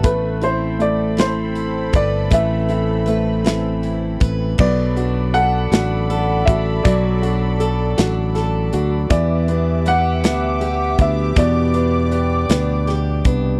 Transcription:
<<
  \new Staff \with { instrumentName = "Grand piano" } { \time 6/8 \key b \phrygian \tempo 4. = 53 b'8 c''8 d''8 c''4 d''8 | e''2 r4 | d''4 fis''4. e''8 | d''4. r4. |
d''4 fis''4. e''8 | d''4. r4. | }
  \new Staff \with { instrumentName = "String section" } { \time 6/8 \key b \phrygian << { <a' b''>2.~ | <a' b''>2. | <a' b''>2.~ | <a' b''>2. |
<g' d'''>2.~ | <g' d'''>2. | } \\ { c'2.~ | c'2. | d''2.~ | d''2. |
e''2. | d''2. | } >> }
  \new Staff \with { instrumentName = "Grand piano" } { \time 6/8 \key b \phrygian a8 e'8 a8 e'4. | e8 e'8 a8 e'4. | b8 fis'8 a'8 fis'8 a'8 fis'8 | fis8 fis'8 a'8 fis'8 a'8 fis'8 |
e8 b8 b'8 b8 g'8 b8 | b,8 b8 b'8 b8 g'8 b8 | }
  \new Staff \with { instrumentName = "Steel-string acoustic guitar" } { \time 6/8 \key b \phrygian a8 c'4 c'8 e'8 b'8 | a8 c'8 b'8 c'8 e'8 b'8 | fis8 d'8 a'8 d'8 a'8 d'8 | fis8 d'8 a'8 d'8 a'8 d'8 |
b8 d'8 g'8 d'8 g'8 d'8 | b8 d'8 g'8 d'8 g'8 d'8 | }
  \new Staff \with { instrumentName = "Fingered electric bass" } { \clef bass \time 6/8 \key b \phrygian a,,2~ a,,8 g,,8 | a,,2~ a,,8 a,,8 | b,,4. a,,4 a,,8 | b,,4. a,,4 d,8 |
e,4. d,4 d,8 | e,4. d,4 c,8 | }
  \new DrumStaff \with { instrumentName = "Drums" } \drummode { \time 6/8 <hh bd>8 hh8 hh8 <hh sn>8 hh8 <hh bd>8 | <hh bd>8 hh8 hh8 <hh sn>8 hh8 <hh bd>8 | <cymc bd>8 hh8 hh8 <hh sn>8 hh8 <hh bd>8 | <hh bd>8 hh8 hh8 <hh sn>8 <hh sn>8 hh8 |
<hh bd>8 hh8 hh8 <hh sn>8 hh8 <hh bd>8 | <hh bd>8 hh8 hh8 <hh sn>8 <hh sn>8 <hh bd>8 | }
>>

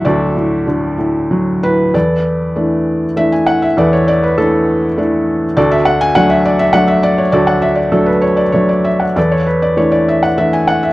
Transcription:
<<
  \new Staff \with { instrumentName = "Felt piano" } { \time 3/4 \key e \dorian \tempo 4 = 99 << { d''2~ d''8 b'8 | d''2 e''16 gis''16 fis''16 e''16 | d''16 cis''16 d''16 b'16 a'2 | d''16 e''16 fis''16 gis''16 fis''16 e''16 d''16 e''16 fis''16 e''16 d''16 cis''16 |
d''16 fis''16 e''16 d''16 a'16 b'16 cis''16 d''16 cis''16 d''16 e''16 fis''16 | d''16 cis''16 b'16 d''16 cis''16 d''16 e''16 fis''16 e''16 gis''16 fis''16 e''16 | } \\ { <fis' a'>2~ <fis' a'>8 r8 | <a' b'>2 r4 | <a' b'>4 d'2 | <fis' a'>4. r4. |
<fis' a'>4. r4. | <a' b'>4. r4. | } >> }
  \new Staff \with { instrumentName = "Felt piano" } { \clef bass \time 3/4 \key e \dorian <d, a, fis>8 a,8 d8 a,8 fis8 a,8 | e,4 <e a d'>4 <e a d'>4 | e,4 <e a>4 <e a d'>4 | d,4 <fis a d'>4 <fis a d'>4 |
d,4 <fis a d'>4 <fis a d'>4 | e,4 <e a d'>4 <e a d'>4 | }
>>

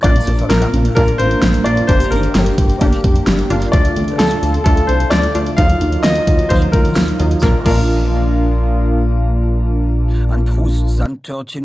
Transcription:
<<
  \new Staff \with { instrumentName = "Grand piano" } { \time 4/4 \key bes \major \tempo 4 = 130 d''4 bes'4 bes'8 c''4 d''8 | c''8 bes'4 r2 r8 | d''4 a'4 a'8 c''8 d''4 | f''4 ees''4 c''8 bes'4 r8 |
bes'8 bes'2.~ bes'8~ | bes'1 | }
  \new Staff \with { instrumentName = "Analog polysynth" } { \time 4/4 \key bes \major <bes d' f'>2 <bes d' f'>4. <bes d' f'>8 | <bes d' g'>2 <bes d' g'>4. <bes d' f'>8 | <a d' f'>2 <a d' f'>4. <a d' f'>8 | <ges ees' f'>2 <ges ees' f'>4. <ges ees' f'>8 |
<bes d' f'>8 <bes d' f'>2.~ <bes d' f'>8~ | <bes d' f'>1 | }
  \new Staff \with { instrumentName = "Analog synth pad" } { \time 4/4 \key bes \major << { f'1 | g'1 | <d a'>1 | <ees ges>1 |
<bes, bes d' f'>1~ | <bes, bes d' f'>1 | } \\ { <bes d'>1~ | <bes d'>1 | f'1 | <ees' f'>1 |
r1 | r1 | } >> }
  \new Staff \with { instrumentName = "Analog synth bass" } { \clef bass \time 4/4 \key bes \major bes,,8 bes,,8 bes,,8 bes,,8 bes,,8 a,,8 bes,,8 bes,,8 | g,,8 g,,8 g,,8 g,,8 g,,8 f,,8 g,,8 g,,8 | d,8 d,8 d,8 d,8 d,8 c,8 d,8 d,8 | ees,8 ees,8 ees,8 ees,8 ees,8 d,8 ees,8 ees,8 |
bes,,8 bes,,2.~ bes,,8~ | bes,,1 | }
  \new DrumStaff \with { instrumentName = "Drums" } \drummode { \time 4/4 <hh bd>16 hh16 hh16 hh16 <hh sn>16 hh16 hh16 hh16 <hh bd>16 hh16 hh16 hh16 <hh sn>16 hh16 hh16 hh16 | <hh bd>16 hh16 hh16 hh16 <hh sn>16 hh16 <hh bd>16 hh16 <hh bd>16 hh16 <hh bd>16 hh16 <hh sn>16 hh16 hh16 hh16 | <hh bd>16 hh16 hh16 hh16 <hh sn>16 hh16 hh16 hh16 <hh bd>16 hh16 hh16 hh16 <hh sn>16 hh16 hh16 hh16 | <hh bd>16 hh16 hh16 hh16 <hh sn>16 hh16 <hh bd>16 hh16 <hh bd>16 hh16 <hh bd>16 hh16 <hh sn>16 hh16 hh16 hh16 |
<bd sn>8 <cymc bd>8 r4 r4 r4 | r4 r4 r4 r4 | }
>>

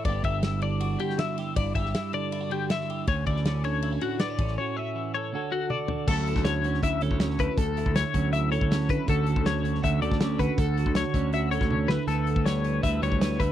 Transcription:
<<
  \new Staff \with { instrumentName = "Clean electric guitar" } { \time 4/4 \key b \minor \tempo 4 = 160 d''8 e''4 d''4 g'8 e''4 | d''8 e''4 d''4 g'8 e''4 | cis''8 d''4 cis''4 fis'8 d''4 | cis''8 e''4 cis''4 fis'8 d''4 |
a'4 cis''4 e''8 cis''4 b'8 | a'4 cis''4 e''8 cis''4 b'8 | a'4 cis''4 e''8 d''4 b'8 | a'4 cis''4 e''8 cis''4 b'8 |
a'4 cis''4 e''8 cis''4 b'8 | }
  \new Staff \with { instrumentName = "Clean electric guitar" } { \time 4/4 \key b \minor << { <d b e' g'>8 g'8 e'4 fis'4 e'8 g'8 | e'8 g'8 e'4 e'16 fis'8. e'8 g'8 | cis'8 e'8 cis'4 e'16 fis'8. b16 cis'16 cis'8 | fis'8 cis'4 a'8 <d fis' a'>8 a'8 fis'4 |
<fis cis' e' a'>8 e'4 cis'8 e'8 a'8 cis'8 e'8 | a'8 e'4 cis'8 e'8 a'8 cis'8 e'8 | <d cis' fis' a'>8 fis'4 cis'8 fis'8 a'8 cis'8 fis'8 | a'8 fis'4 cis'8 fis'8 a'8 cis'8 e'8 |
b4 g8 b8 e'8 g8 b8 e'8 | } \\ { g,4. d4 d4. | g,4. d4 d4. | d,4. d4 a,4 a,8~ | a,4 e4 d,4. d8 |
d,4. fis4 d,4. | d,4. fis4 d,4. | d,4. d4 d,4. | d,4. d4 d,4 d,8~ |
d,4 d4 d,4. d,8 | } >> }
  \new Staff \with { instrumentName = "Picked electric bass" } { \clef bass \time 4/4 \key b \minor g,,8 g,,2 r4. | g,,8 g,,8 r2. | d,8 d,2 r4 a,,8 | r1 |
d,8. d,4~ d,16 d,8 d,16 d,8. d,16 r16 | d,8. d,8 r16 d,4~ d,16 d,8. d16 r16 | d,8. d,4~ d,16 d,8 d,16 d,8. d,16 r16 | d,8. d,8 r16 d,4~ d,16 d,8. d,16 r16 |
d,8. d,4~ d,16 d,8 d,16 d,8. d,16 r16 | }
  \new DrumStaff \with { instrumentName = "Drums" } \drummode { \time 4/4 <bd cymr>8 <bd cymr>8 <cymr sn>8 cymr8 cymr8 cymr16 sn16 <cymr sn>8 <cymr sn>8 | <bd cymr>8 <bd cymr>16 sn16 <cymr sn>8 cymr8 cymr8 cymr8 <cymr sn>16 sn16 cymr8 | <bd cymr>8 <bd cymr>16 sn16 <cymr sn>8 cymr8 cymr8 cymr8 <cymr sn>8 <bd cymr>16 sn16 | r4 r4 r4 tommh8 tomfh8 |
<cymc bd>16 sn16 hh16 <bd sn>16 <hh sn>8 hh16 sn16 <hh bd>8 hh16 bd16 <hh sn>16 sn16 <hh bd>8 | <hh bd>8 hh16 bd16 <hh sn>8 <hh bd>8 hh8 hh16 bd16 <hh sn>16 sn16 <hh bd>8 | <hh bd>8 hh16 bd16 <hh sn>8 hh16 sn16 <hh bd>8 hh16 <bd sn>16 <hh sn>8 <hh bd>8 | <hh bd>8 hh16 bd16 <hh sn>8 <hh bd>8 hh8 hh16 <bd sn>16 tommh8 sn8 |
hh8 hh16 bd16 <hh sn>8 hh8 <hh bd>8 hh16 bd16 <hh sn>16 sn16 <hh bd>8 | }
>>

